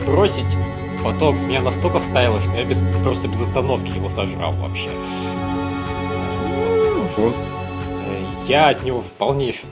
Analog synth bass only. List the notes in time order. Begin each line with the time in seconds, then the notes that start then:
0.06 F#2
0.64 F#2
1.23 F#2
1.80 F#2
2.38 F#2
2.97 F#2
3.55 F#2
4.12 F#2